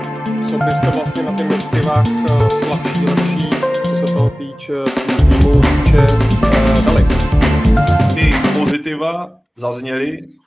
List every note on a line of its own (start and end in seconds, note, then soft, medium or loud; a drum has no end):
0.00 1.56 D3 medium
0.00 1.57 C4 medium
0.00 1.56 F4 medium
0.00 1.57 A4 medium
0.00 closed hi-hat medium
0.16 closed hi-hat soft
0.26 0.59 A3 medium
0.26 closed hi-hat soft
0.26 closed hi-hat medium
0.38 closed hi-hat soft
0.48 closed hi-hat medium
0.60 0.69 D3 medium
0.60 0.93 F5 medium
0.60 closed hi-hat soft
0.71 0.80 D3 medium
0.71 closed hi-hat medium
0.71 closed hi-hat soft
0.82 0.91 C3 medium
0.82 snare soft
0.82 closed hi-hat soft
0.93 0.99 C4 medium
0.93 closed hi-hat medium
1.05 1.10 D3 medium
1.05 closed hi-hat soft
1.15 1.26 C4 medium
1.15 closed hi-hat medium
1.15 closed hi-hat soft
1.28 1.61 G3 medium
1.28 closed hi-hat soft
1.38 closed hi-hat medium
1.50 snare soft
1.50 closed hi-hat soft
1.60 4.26 D3 medium
1.60 4.26 A#3 medium
1.60 4.26 F4 medium
1.60 3.38 A4 medium
1.60 closed hi-hat medium
1.60 closed hi-hat soft
1.73 1.80 A#2 medium
1.73 snare soft
1.73 closed hi-hat soft
1.83 1.88 E3 medium
1.83 closed hi-hat medium
1.95 2.04 A2 medium
1.95 closed hi-hat soft
2.05 2.27 A#3 medium
2.05 closed hi-hat medium
2.05 closed hi-hat soft
2.18 closed hi-hat soft
2.28 2.39 A#2 medium
2.28 closed hi-hat medium
2.40 2.47 A2 medium
2.40 2.47 A4 medium
2.40 closed hi-hat soft
2.50 2.58 A4 medium
2.50 closed hi-hat soft
2.50 closed hi-hat medium
2.62 snare soft
2.62 closed hi-hat soft
2.72 2.78 E3 medium
2.72 closed hi-hat medium
2.85 snare soft
2.85 closed hi-hat soft
2.94 3.38 F3 medium
2.94 closed hi-hat soft
2.94 closed hi-hat medium
3.07 snare soft
3.07 closed hi-hat soft
3.17 snare medium
3.17 closed hi-hat medium
3.29 closed hi-hat soft
3.39 3.45 E3 medium
3.39 4.28 A#4 medium
3.39 closed hi-hat soft
3.39 closed hi-hat medium
3.51 snare medium
3.51 closed hi-hat soft
3.51 closed hi-hat medium
3.62 4.25 C5 medium
3.62 closed hi-hat medium
3.74 closed hi-hat soft
3.74 closed hi-hat medium
3.84 4.18 F3 medium
3.84 closed hi-hat soft
3.84 closed hi-hat medium
3.96 closed hi-hat soft
4.07 closed hi-hat medium
4.18 4.28 A#2 medium
4.18 closed hi-hat soft
4.86 snare soft
4.97 snare medium
5.09 snare medium
5.19 5.46 D2 loud
5.19 8.72 D3 medium
5.19 8.72 C4 medium
5.19 8.72 F4 medium
5.19 8.72 A4 medium
5.19 kick loud
5.19 closed hi-hat medium
5.19 closed hi-hat soft
5.19 sub drop medium
5.30 5.38 D3 medium
5.30 snare soft
5.30 closed hi-hat soft
5.41 5.46 G3 medium
5.41 kick loud
5.41 closed hi-hat medium
5.53 5.80 D2 loud
5.53 5.62 C3 loud
5.53 kick loud
5.53 closed hi-hat soft
5.63 5.85 D4 loud
5.63 snare loud
5.63 clap loud
5.63 closed hi-hat medium
5.63 closed hi-hat soft
5.76 closed hi-hat soft
5.86 6.36 A1 loud
5.86 5.97 D3 medium
5.86 kick loud
5.86 closed hi-hat medium
5.86 low conga medium
5.98 6.05 C3 loud
5.98 6.05 A4 medium
5.98 closed hi-hat soft
6.08 6.16 A4 medium
6.08 closed hi-hat medium
6.08 closed hi-hat soft
6.21 snare medium
6.21 closed hi-hat soft
6.31 6.36 G3 medium
6.31 closed hi-hat medium
6.31 high conga medium
6.43 6.81 A1 medium
6.43 6.56 D5 loud
6.43 snare soft
6.43 closed hi-hat soft
6.43 high conga medium
6.52 6.96 A3 loud
6.52 snare loud
6.52 clap loud
6.52 closed hi-hat soft
6.52 closed hi-hat medium
6.65 snare medium
6.75 closed hi-hat medium
6.75 open hi-hat medium
6.75 low conga medium
6.87 7.26 D1 loud
6.87 snare medium
6.87 closed hi-hat soft
6.97 7.03 G3 medium
6.97 kick loud
6.97 closed hi-hat medium
6.97 closed hi-hat soft
7.10 snare medium
7.10 closed hi-hat soft
7.10 high conga medium
7.20 closed hi-hat medium
7.32 7.59 D2 loud
7.32 kick medium
7.32 closed hi-hat soft
7.42 7.76 A3 medium
7.42 snare loud
7.42 clap loud
7.42 closed hi-hat soft
7.42 closed hi-hat medium
7.55 closed hi-hat soft
7.65 7.80 A1 loud
7.65 kick loud
7.65 closed hi-hat medium
7.65 high conga medium
7.65 low conga medium
7.77 7.86 D3 loud
7.77 8.10 F5 medium
7.77 closed hi-hat soft
7.87 7.96 F2 medium
7.87 7.97 D3 medium
7.87 closed hi-hat soft
7.87 closed hi-hat medium
7.99 8.14 G2 medium
7.99 8.07 C3 medium
7.99 snare soft
7.99 closed hi-hat soft
7.99 high conga medium
8.09 8.15 C4 loud
8.09 closed hi-hat medium
8.21 8.29 D2 loud
8.21 8.26 D3 medium
8.21 kick loud
8.21 closed hi-hat soft
8.21 high conga medium
8.21 low conga medium
8.32 8.43 C4 medium
8.32 clap loud
8.32 closed hi-hat medium
8.32 closed hi-hat soft
8.44 8.72 G3 medium
8.44 snare loud
8.55 closed hi-hat medium
8.66 snare soft
8.66 closed hi-hat soft
8.66 low conga medium